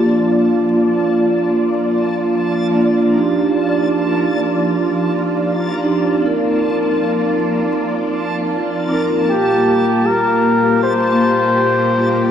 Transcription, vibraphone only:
\new Staff \with { instrumentName = "Vibraphone" } { \time 4/4 \key g \minor \tempo 4 = 78 <bes d' f'>2.~ <bes d' f'>8 <bes d' f'>8 | <d' ees' g'>2.~ <d' ees' g'>8 <d' ees' g'>8 | <c' ees' bes'>2.~ <c' ees' bes'>8 <c' ees' bes'>8 | <bes f' g'>2.~ <bes f' g'>8 <bes f' g'>8 | }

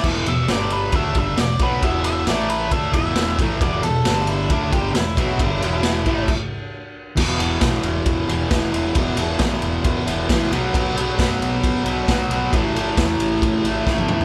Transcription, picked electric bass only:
\new Staff \with { instrumentName = "Picked electric bass" } { \clef bass \time 4/4 \key e \minor \tempo 4 = 135 e,,8 e,,8 g,,4 d,8 g,,8 e,,8 b,,8 | e,,4 a,,4 d,8 e,,4 a,,8 | e,,8 e,,8 g,,4 d,8 g,,8 e,,8 b,,8 | g,,8 e,,4 a,,8 r2 |
e,,8 e,,8 b,,8 e,,8 e,8 e,,8 e,,8 e,,8 | e,,8 e,,8 b,,8 e,,8 e,8 e,,8 a,,8 b,,8 | b,,8 b,,8 fis,8 b,,8 b,8 b,,8 b,,8 b,,8 | a,,8 a,,8 e,8 a,,8 a,8 a,,8 a,,8 d,8 | }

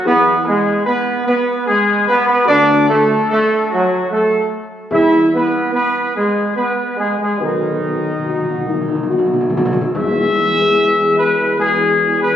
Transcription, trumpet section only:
\new Staff \with { instrumentName = "Trumpet section" } { \time 3/4 \key e \major \tempo 4 = 73 b'8 gis'8 b'8 b'8 gis'8 b'16 b'16 | d''8 a'8 a'8 fis'8 a'8 r8 | e''8 b'8 b'8 gis'8 b'8 gis'16 gis'16 | dis'2~ dis'8 r8 |
e''4. b'8 gis'8. b'16 | }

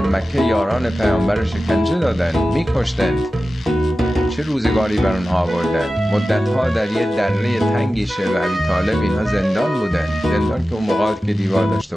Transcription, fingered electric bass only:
\new Staff \with { instrumentName = "Fingered electric bass" } { \clef bass \time 4/4 \key e \major \tempo 4 = 182 e,,2 e,,4 gis,,4 | e,,2 e,,4 gis,,4 | b,,2 b,,4 dis,4 | b,,8 b,,8 r4 b,,8 r8 b,,8 r8 |
e,8 r4. gis,4 gis,4 | e,8 r4. gis,4 gis,4 | b,,8 r4. dis,4 dis,4 | b,,8 r4. dis,4 dis,4 |
e,8 r4. gis,4 gis,4 | }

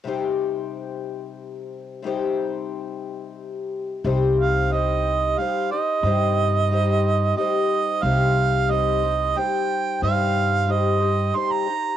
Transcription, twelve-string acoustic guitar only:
\new Staff \with { instrumentName = "Twelve-string acoustic guitar" } { \time 3/4 \key c \minor \tempo 4 = 90 <c g ees' g' c''>2. | <c g ees' g' c''>2. | <c g ees' g' c''>4 <g ees' g' c''>4 <g ees' g' c''>8 <ees' g' c''>8 | <c g ees' g' c''>4 <g ees' g' c''>4 <g ees' g' c''>4 |
<c g ees' g' c''>4 <g ees' g' c''>8 <ees' g' c''>8 <g ees' g' c''>4 | <c g ees' g' c''>4 <g ees' g' c''>8 <ees' g' c''>8 <g ees' g' c''>8 <ees' g' c''>8 | }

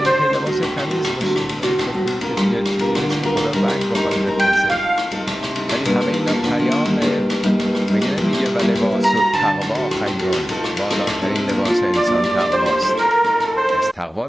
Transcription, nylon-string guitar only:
\new Staff \with { instrumentName = "Nylon-string guitar" } { \time 4/4 \key g \minor \tempo 4 = 103 << { <a c' fis'>8. <a c' fis'>8. <a c' fis'>16 r16 <a c' fis'>8 r16 <a c' fis'>8 <a c' fis'>8 <d' f' bes'>16~ | <d' f' bes'>8. <d' f' bes'>8. <d' f' bes'>16 r16 <c' ees' bes'>8 r16 <c' ees' bes'>8 <c' ees' bes'>8 <c' ees' a'>16~ | <c' ees' a'>8. <c' ees' a'>8. <c' ees' a'>8 <f bes d'>8. <f bes d'>8 <f bes d'>8 <g bes ees'>16~ | <g bes ees'>8. <g bes ees'>8. <g bes ees'>16 r16 <g bes e'>8. <g bes e'>8 <g bes e'>8 <c' fis' a'>16~ |
<c' fis' a'>8. <c' fis' a'>8. <c' fis' a'>8 <c' ees' a'>8 r16 <c' ees' a'>8 <c' ees' a'>8 <f bes d'>16~ | \key bes \major <f bes d'>8. <f bes d'>8. <f bes d'>8 <f c' ees'>8. <f c' ees'>8. <f c' ees'>8 | } \\ { d4 a,4 d4 a,4 | g4 d4 g4 g4 | f4 c4 g,4 d4 | g,4 g,4 c4 g,4 |
d4 a,4 f4 c4 | bes,4 f4 a,4 a,4 | } >> }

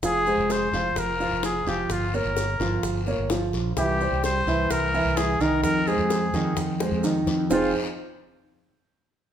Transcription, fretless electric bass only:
\new Staff \with { instrumentName = "Fretless electric bass" } { \clef bass \time 4/4 \key f \minor \tempo 4 = 128 f,,8. f,,8. f,,8 f,,8. f,,8. f,,8 | g,,8. g,,8. g,,8 g,,8. g,,8. bes,,8 | c,8. c,8. c,8 c,8. c,8. c,8 | f,8. f,8. f,8 f,8. f,8. f,8 |
f,,8 r2. r8 | }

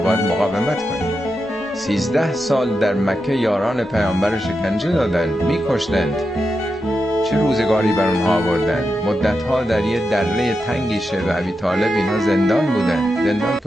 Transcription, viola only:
\new Staff \with { instrumentName = "Viola" } { \time 4/4 \key e \major \tempo 4 = 124 a'4 b'4 a'4 cis''4 | gis'2.~ gis'8 r8 | r2 gis'2 | fis'2 e'4 fis'4 |
e'2 gis'4 b'4 | gis'2.~ gis'8 r8 | e4 r4 b4 r4 | }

